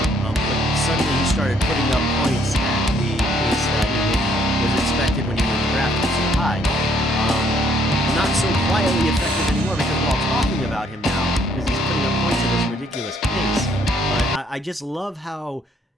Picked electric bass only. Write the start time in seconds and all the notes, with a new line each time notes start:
0.05 C1
0.36 D1
1.00 F1
1.30 C1
1.62 D1
1.93 D#1
2.25 C1
2.56 C1
2.88 C1
3.19 D1
3.82 G#1
4.14 C1
4.78 D#1
5.08 C1
5.40 D1
6.03 F1
6.34 C1
6.65 D1
7.91 C1
8.55 D#1
9.17 C1
9.48 C1
9.80 D#1
10.12 C1
10.43 C1
11.06 F1
11.37 C1
11.68 C1
12.31 A#1
13.24 G#1
13.57 C1
13.88 G1
14.20 C1